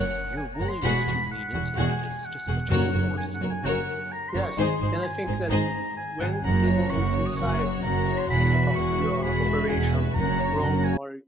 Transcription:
Already playing: viola section A#4, violin section C#5 F#5, oboe F#5
0.37 oboe G#5
0.55 oboe A#5
0.60 double bass section F#1, cello section F#2, viola section A#4, violin section C#5 F#5
0.69 oboe C6
0.83 double bass section E1, cello section E2, french horn section G#3 F#4, viola section F#4, violin section G#4 F#5, oboe B5
1.07 double bass section E1, cello section E2, viola section F#4, violin section G#4 F#5
1.31 oboe F#5
1.53 double bass section E1, cello section E2, viola section F#4, violin section G#4 F#5
1.77 double bass section E1, cello section E2, french horn section G#3 F#4, viola section F#4, violin section G#4 F#5, oboe G#5
2.25 oboe F#5
2.48 double bass section E1, cello section E2, viola section F#4, violin section G#4 F#5
2.70 double bass section F#1, cello section F#2, timpani F#2, french horn section A#3 F#4, viola section F#4, violin section A#4 C#5, oboe F#5
2.94 double bass section F#1, cello section F#2, viola section F#4, violin section A#4 C#5
3.17 oboe G#5
3.34 oboe F#5
3.40 double bass section F#1, cello section F#2, viola section F#4, violin section A#4 C#5
3.50 oboe G#5
3.64 double bass section F#1, cello section F#2, french horn section A#3 F#4, viola section F#4, violin section A#4 C#5, oboe F#5
4.12 oboe A#5
4.29 oboe C6
4.34 double bass section F#1, cello section F#2, viola section F#4, violin section A#4 C#5
4.43 oboe C#6
4.57 double bass section G#1, cello section G#2, french horn section G#3 D#4, viola section D#4, violin section G#4 C5, oboe C6
4.81 double bass section G#1, cello section G#2, viola section D#4, violin section G#4 C5
5.04 oboe G#5
5.27 double bass section G#1, cello section G#2, viola section D#4, violin section G#4 C5
5.50 double bass section G#1, cello section G#2, french horn section G#3 D#4, viola section D#4, violin section G#4 C5, oboe A#5
5.97 oboe G#5
6.20 double bass section G#1, cello section G#2, viola section D#4, violin section G#4 C5, oboe F#5
6.33 oboe G#5
6.43 double bass section F#1, cello section F#2, french horn section F#3 F#4, viola section C#4, violin section A#4 F#5, oboe A#5
6.66 viola section F#4, violin section C#5
6.90 double bass section F#1, cello section F#2, viola section C#4, violin section A#4 F#5, oboe C#6
7.12 viola section F#4, violin section C#5
7.26 oboe D#6
7.36 double bass section F#1, cello section F#2, viola section C#4, violin section A#4 F#5, oboe C#6
7.59 viola section F#4, violin section C#5
7.83 double bass section F#1, cello section F#2, viola section C#4, violin section A#4 F#5, oboe A#5
8.06 viola section F#4, violin section C#5
8.18 oboe C6
8.28 double bass section E1, cello section E2, french horn section G#3, viola section E4, violin section G#4 F#5, oboe B5
8.52 viola section F#4, violin section B4 E5
8.75 double bass section E1, cello section E2, viola section E4, violin section G#4 F#5, oboe C#6
9.00 viola section F#4, violin section B4 E5
9.22 double bass section E1, cello section E2, viola section E4, violin section G#4 F#5, oboe B5
9.46 viola section F#4, violin section B4 E5
9.68 double bass section E1, cello section E2, viola section E4, violin section G#4 F#5, oboe G#5
9.93 viola section F#4, violin section B4 E5
10.14 double bass section F#1, timpani F#2, cello section F#2, french horn section C#4 F#4, viola section C#4, violin section A#4 F#5, oboe A#5
10.39 viola section F#4, violin section C#5
10.62 double bass section F#1, cello section F#2, viola section C#4, violin section A#4 F#5
10.84 viola section F#4, violin section C#5, oboe G#5

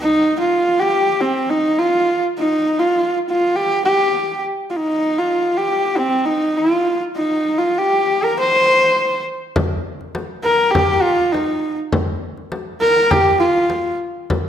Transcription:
0.00 horsehead fiddle D#4
0.39 horsehead fiddle F4
0.79 horsehead fiddle G4
1.20 horsehead fiddle C4
1.50 horsehead fiddle D#4
1.79 horsehead fiddle F4
2.38 horsehead fiddle D#4
2.79 horsehead fiddle F4
3.29 horsehead fiddle F4
3.56 horsehead fiddle G4
3.84 horsehead fiddle G4
4.70 horsehead fiddle F4
4.76 horsehead fiddle D#4
5.19 horsehead fiddle F4
5.57 horsehead fiddle G4
5.97 horsehead fiddle C4
6.26 horsehead fiddle D#4
6.57 horsehead fiddle F4
7.16 horsehead fiddle D#4
7.58 horsehead fiddle F4
7.78 horsehead fiddle G4
8.24 horsehead fiddle A#4
8.40 horsehead fiddle C5
9.56 frame drum
10.01 frame drum
10.15 frame drum
10.44 horsehead fiddle A#4, frame drum
10.71 horsehead fiddle G4
10.75 frame drum
11.02 horsehead fiddle F4
11.19 frame drum
11.32 horsehead fiddle D#4, frame drum
11.92 frame drum
12.37 frame drum
12.52 frame drum
12.81 horsehead fiddle A#4, frame drum
13.10 horsehead fiddle G4, frame drum
13.40 horsehead fiddle F4
13.56 frame drum
13.70 frame drum
14.30 frame drum

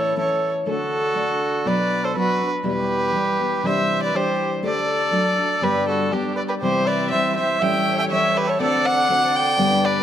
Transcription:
Already playing: nylon-string guitar A2 E3 A3 C#4 E4, trumpet A4, violin C#5
0.16 nylon-string guitar E3 A3 C#4 E4, trumpet A4, violin C#5
0.66 nylon-string guitar D3 A3 D4 F#4, trumpet F#4, violin A4
1.15 nylon-string guitar D3 A3 D4 F#4
1.66 nylon-string guitar B2 F#3 B3 D4 F#4, trumpet B4, violin D5
2.04 trumpet A4, violin C5
2.15 nylon-string guitar F#3 B3 D4 F#4, trumpet F#4, violin B4
2.40 nylon-string guitar D4 F#4
2.63 nylon-string guitar E2 B2 E3 G3 B3 G4, violin B4
2.69 trumpet G4
3.14 nylon-string guitar E3 G3 B3 G4
3.40 nylon-string guitar E3 G3 B3 G4
3.63 nylon-string guitar C3 E3 G3 D4 G4, trumpet C5, violin E5
4.03 trumpet B4, violin D5
4.13 nylon-string guitar E3 G3 D4 G4, trumpet G4, violin C5
4.63 nylon-string guitar D3 A3 D4 G4, trumpet A4, violin D5
5.11 nylon-string guitar F#3 A3 D4 F#4
5.36 nylon-string guitar A3 D4 F#4
5.62 nylon-string guitar G2 D3 G3 B3 D4 G4, trumpet G4, violin B4
5.88 trumpet F#4, violin A4
6.12 nylon-string guitar G3 B3 D4 G4, trumpet D4, violin G4
6.35 trumpet B4, violin D5
6.48 trumpet G4, violin B4
6.60 nylon-string guitar C3 E3 G3 C4 E4, violin section C4 G4 E5, trumpet G4, violin C5
6.86 trumpet B4, violin D5
7.11 nylon-string guitar E3 G3 C4 E4, trumpet C5, violin E5
7.35 nylon-string guitar G3 C4 E4, trumpet C5, violin E5
7.60 nylon-string guitar A2 E3 G3 C#4 E4, violin section A3 G4 C#5, trumpet E5, violin G5
7.98 trumpet E5, violin G5
8.10 nylon-string guitar E3 G3 C#4 E4, trumpet C#5, violin E5
8.36 trumpet G4, violin B4
8.47 trumpet A4, violin C#5
8.59 nylon-string guitar D3 A3 C4 F#4, violin section D4 C5 F#5, trumpet A4, violin D5
8.85 trumpet D5, violin F#5
9.09 nylon-string guitar D3 A3 C4 F#4
9.35 trumpet D5, violin G5
9.58 nylon-string guitar G2 D3 G3 B3 D4 G4, violin section G3 D4 B4
9.85 trumpet B4, violin D5

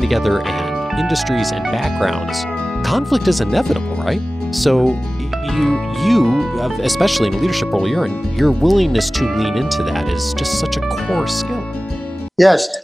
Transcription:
0.00 upright bass D2, steel-string acoustic guitar D3 A3 D4 F#4, pedal steel guitar A4 D5
0.30 steel-string acoustic guitar A3 D4 F#4
0.45 steel-string acoustic guitar D3 A3 D4 F#4, pedal steel guitar A4 C#5 D5 F#5
0.67 pedal steel guitar D5
0.75 steel-string acoustic guitar A3 D4 F#4
0.90 upright bass A1, pedal steel guitar F#5 A5
1.19 pedal steel guitar E5 G#5
1.37 steel-string acoustic guitar D3 A3 D4 F#4
1.65 steel-string acoustic guitar A3 D4 F#4, pedal steel guitar D5 F#5
1.82 steel-string acoustic guitar E2 B2 E3 G#3 B3 G#4, upright bass E2, pedal steel guitar E5 G#5
2.12 steel-string acoustic guitar E3 G#3 B3 G#4
2.28 steel-string acoustic guitar E3 G#3 B3 G#4, pedal steel guitar A4 B4 F#5
2.49 pedal steel guitar G#4
2.55 steel-string acoustic guitar E3 G#3 B3 G#4, pedal steel guitar E5
2.75 upright bass B1
3.20 steel-string acoustic guitar E3 G#3 B3 G#4
3.49 steel-string acoustic guitar E3 G#3 B3 G#4
3.65 steel-string acoustic guitar E2 B2 E3 G#3 B3 G#4, upright bass E2
3.94 steel-string acoustic guitar E3 G#3 B3 G#4
4.10 steel-string acoustic guitar E3 G#3 B3 G#4
4.40 steel-string acoustic guitar E3 G#3 B3 G#4
4.57 upright bass B1
4.86 steel-string acoustic guitar E3 G#3 B3 G#4
5.02 steel-string acoustic guitar E3 G#3 B3 G#4
5.33 pedal steel guitar E5
5.48 upright bass A1, steel-string acoustic guitar A2 E3 A3 C#4 E4, pedal steel guitar G#4 B4 C#5 E5
5.69 pedal steel guitar A4
5.75 pedal steel guitar C#5
5.94 steel-string acoustic guitar E3 A3 C#4 E4, pedal steel guitar C#5
6.23 steel-string acoustic guitar A3 C#4 E4, pedal steel guitar B4
6.40 upright bass E1, steel-string acoustic guitar E3 A3 C#4 E4
6.70 steel-string acoustic guitar A3 C#4 E4, pedal steel guitar A4
6.86 steel-string acoustic guitar E3 A3 C#4 E4, pedal steel guitar C#5
7.16 pedal steel guitar C#5
7.32 upright bass A1, steel-string acoustic guitar A2 E3 A3 C#4 E4, pedal steel guitar C#5
7.78 steel-string acoustic guitar E3 A3 C#4 E4
8.07 steel-string acoustic guitar A3 C#4 E4
8.23 upright bass E1, steel-string acoustic guitar E3 A3 C#4 E4
8.53 steel-string acoustic guitar A3 C#4 E4
8.69 steel-string acoustic guitar E3 A3 C#4 E4
8.99 pedal steel guitar E5
9.15 upright bass D2, steel-string acoustic guitar D3 A3 D4 F#4, pedal steel guitar C#4 A4 D5 E5
9.36 pedal steel guitar D4
9.42 pedal steel guitar D5 F#5
9.61 upright bass D2, steel-string acoustic guitar D3 A3 D4 F#4, pedal steel guitar D5
9.89 steel-string acoustic guitar A3 D4 F#4, pedal steel guitar B4
10.06 upright bass C#2, steel-string acoustic guitar D3 A3 D4 F#4
10.35 steel-string acoustic guitar A3 D4 F#4, pedal steel guitar C#5
10.51 upright bass B1, steel-string acoustic guitar D3 A3 D4 F#4
10.82 pedal steel guitar D5
10.97 upright bass A1, steel-string acoustic guitar A2 E3 A3 C#4 E4, pedal steel guitar A4 C#5 D5 F#5
11.19 pedal steel guitar C#5
11.24 pedal steel guitar E5
11.43 steel-string acoustic guitar E3 A3 C#4 E4
11.73 steel-string acoustic guitar A3 C#4 E4
11.89 upright bass E2, steel-string acoustic guitar E3 A3 C#4 E4
12.18 steel-string acoustic guitar A3 C#4 E4

